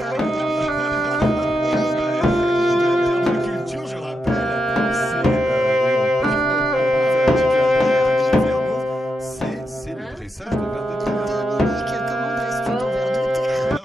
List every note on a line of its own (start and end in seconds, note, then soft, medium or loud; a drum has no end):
0.00 10.34 C3 soft
0.00 0.12 A#3 medium
0.11 0.19 C4 medium
0.18 0.70 D#4 medium
0.18 frame drum soft
0.68 1.21 D4 medium
1.19 2.22 D#4 medium
1.19 frame drum medium
1.73 frame drum medium
2.20 3.75 F4 medium
2.20 frame drum medium
3.26 frame drum medium
4.26 5.20 A#3 medium
4.26 frame drum medium
4.76 frame drum medium
5.23 6.24 C4 medium
5.23 frame drum medium
6.23 6.75 D4 medium
6.23 frame drum soft
6.73 9.40 C4 loud
7.28 frame drum medium
7.81 frame drum medium
8.33 frame drum medium
9.41 frame drum medium
10.45 10.55 A#3 soft
10.51 13.77 C3 soft
10.51 11.63 G#3 medium
10.51 frame drum soft
11.07 frame drum soft
11.60 12.70 A#3 medium
11.60 frame drum medium
12.66 13.73 C4 medium
12.66 frame drum soft
13.71 13.77 D4 medium
13.71 frame drum soft